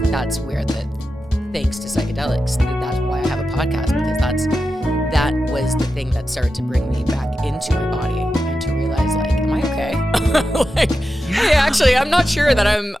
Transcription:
<<
  \new Staff \with { instrumentName = "Upright piano" } { \time 4/4 \key a \lydian \tempo 4 = 94 << { r1 | r1 | r2. r16 <dis'' fis''>16 <fis'' a''>16 <dis'' fis''>16~ | <dis'' fis''>16 r2. r8. |
r1 | } \\ { <a e' gis' cis''>2.~ <a e' gis' cis''>8 <b a' cis'' dis''>8~ | <b a' cis'' dis''>2.~ <b a' cis'' dis''>8 <b dis' a' dis''>8~ | <b dis' a' dis''>2~ <b dis' a' dis''>8 <b dis' a' cis''>4. | <e a gis' cis''>1 |
<a e' gis' cis''>2.~ <a e' gis' cis''>8 <b a' cis'' dis''>8 | } >> }
  \new Staff \with { instrumentName = "Clean electric guitar" } { \time 4/4 \key a \lydian e'8 r2. r8 | fis'4 e'4 dis'4 fis'8 dis'8~ | dis'4 r2. | fis'4 e'4 dis'4 cis'8 e'8~ |
e'8 r2. r8 | }
  \new Staff \with { instrumentName = "Nylon-string guitar" } { \time 4/4 \key a \lydian <a, gis cis' e'>8 cis'8 e'8 cis'8 gis8 cis'8 e'8 b,8 | <b, fis'>8 cis'8 fis'8 b16 cis'16 a8 cis'8 fis'8 cis'8 | <b, fis'>8 b16 cis'16 fis'8 cis'8 a8 cis'8 fis'8 cis'8 | e'8 cis'4 cis'8 gis8 cis'8 e'8 cis'8 |
<a, e'>8 cis'8 e'8 cis'8 gis8 cis'8 e'8 b,8 | }
  \new Staff \with { instrumentName = "Fingered electric bass" } { \clef bass \time 4/4 \key a \lydian a,,8. cis,2~ cis,16 a,,8 b,,8~ | b,,8 b,,8 fis,,8 cis,8 a,,8 fis,,4 bes,,8 | b,,8. b,,4~ b,,16 r16 b,16 b,,16 cis,16 cis,8 gis,,16 r16 | a,,8 a,,8 e,8 cis,8 a,,8 b,,4 gis,,8 |
a,,8. cis,2~ cis,16 a,,8 b,,8 | }
  \new DrumStaff \with { instrumentName = "Drums" } \drummode { \time 4/4 <hh bd>8 hh8 <hh sn>8 hh8 <hh bd>8 <hh bd>8 <hh sn>8 hh8 | <hh bd>8 hh8 <hh sn>8 hh8 <hh bd>8 <hh bd>8 <hh sn>8 hh8 | <hh bd>8 hh8 <hh sn>8 <hh bd>8 <hh bd>8 <hh bd>16 sn16 <hh sn>8 hh8 | <hh bd>8 hh8 <hh sn>8 hh8 <hh bd>8 <hh bd>8 <hh sn>8 hh8 |
<hh bd>8 hh8 <hh sn>8 hh8 <hh bd>8 <hh bd>8 <hh sn>8 hh8 | }
>>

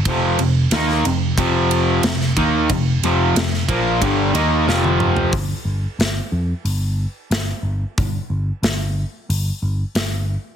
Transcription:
<<
  \new Staff \with { instrumentName = "Distorted electric guitar" } { \clef bass \time 4/4 \key f \mixolydian \tempo 4 = 91 <f, c f>8 <f, c>8 <ees bes ees'>8 <f, c>8 <f, c f>4 <f, c>8 <ees bes ees'>8 | <f, c>8 <f, c f>8 <f, c>8 <bes, f bes>8 <g, d g>8 <ees bes ees'>8 <f, c f>4 | r1 | r1 | }
  \new Staff \with { instrumentName = "Picked electric bass" } { \clef bass \time 4/4 \key f \mixolydian f,,8 f,,8 ees,8 f,,8 f,,4 f,,8 ees,8 | f,,8 f,,8 f,,8 bes,,8 g,,8 ees,8 f,,4 | g,,8 g,,8 g,,8 f,8 g,,4 g,,8 g,,8 | g,,8 g,,8 g,,4 g,,8 g,,8 g,,4 | }
  \new DrumStaff \with { instrumentName = "Drums" } \drummode { \time 4/4 <bd cymr>8 cymr8 <cymr sn>16 sn16 cymr8 <bd cymr>8 cymr8 <cymr sn>16 sn16 <bd cymr>8 | <bd cymr>8 cymr8 <cymr sn>16 sn16 <bd cymr>8 <bd cymr>8 cymr8 sn16 tommh16 toml16 tomfh16 | <hho bd>4 <hho sn>4 hho4 <hho sn>4 | <hho bd>4 <hho sn>4 hho4 <hho sn>4 | }
>>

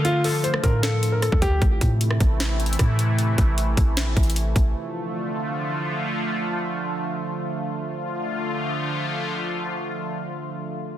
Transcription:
<<
  \new Staff \with { instrumentName = "Grand piano" } { \time 4/4 \key d \minor \tempo 4 = 153 f'8 a'8 c''8 bes'8 a'8. bes'16 a'8 g'8 | r1 | r1 | r1 |
r1 | r1 | r1 | }
  \new Staff \with { instrumentName = "Analog synth pad" } { \clef bass \time 4/4 \key d \minor <d f a f'>1 | <c e a e'>1~ | <c e a e'>1 | <d f a f'>1~ |
<d f a f'>1 | <d f a f'>1~ | <d f a f'>1 | }
  \new Staff \with { instrumentName = "808-style bass" } { \clef bass \time 4/4 \key d \minor d4. a,4.~ a,16 d,16 d,8 | a,,8 a,4 a,,4. a,4~ | a,8 a,,4 a,,8 bes,,16 a,,16 a,,4 a,,8 | r1 |
r1 | r1 | r1 | }
  \new DrumStaff \with { instrumentName = "Drums" } \drummode { \time 4/4 hh8 hho8 hh16 ss16 <hh bd>8 <hh sn>8 hh8 <hh ss>16 bd16 <hh bd>8 | <hh bd>8 <hh bd>8 hh16 ss16 <hh bd>8 \tuplet 3/2 { <hh sn>16 r16 r16 hh16 hh16 hh16 } <hh bd ss>8 hh8 | hh8 <hh bd>8 hh8 <hh bd>8 \tuplet 3/2 { <hh sn>16 r16 r16 <hh bd>16 hh16 hh16 } hh8 <hh bd>8 | r4 r4 r4 r4 |
r4 r4 r4 r4 | r4 r4 r4 r4 | r4 r4 r4 r4 | }
>>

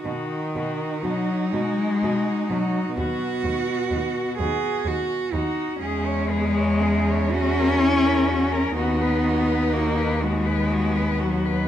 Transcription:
<<
  \new Staff \with { instrumentName = "Cello" } { \time 6/8 \key b \major \tempo 4. = 41 fis'8 fis'8 fis'8 fis'8 fis'8 fis'8 | fis'8 fis'8 fis'8 fis'8 fis'8 fis'8 | gis'16 cis''16 gis'16 cis''16 gis'16 cis''16 fis'16 ais'16 cis''16 ais'16 fis'16 ais'16 | fis'16 b'16 fis'16 b'16 fis'16 b'16 fis'16 b'16 fis'16 b'16 fis'16 b'16 | }
  \new Staff \with { instrumentName = "Cello" } { \time 6/8 \key b \major dis'2. | fis'4. gis'8 fis'8 dis'8 | cis'8 b8 cis'8 fis'8 e'8 cis'8 | dis'4. b4. | }
  \new Staff \with { instrumentName = "Cello" } { \clef bass \time 6/8 \key b \major dis4 fis8 gis4 fis8 | b,2~ b,8 r8 | gis4. cis'4. | b4 ais8 gis4 fis8 | }
  \new Staff \with { instrumentName = "Cello" } { \clef bass \time 6/8 \key b \major b,8 b,8 b,8 b,8 b,8 b,8 | dis,8 dis,8 dis,8 dis,8 dis,8 dis,8 | e,2. | dis,2. | }
>>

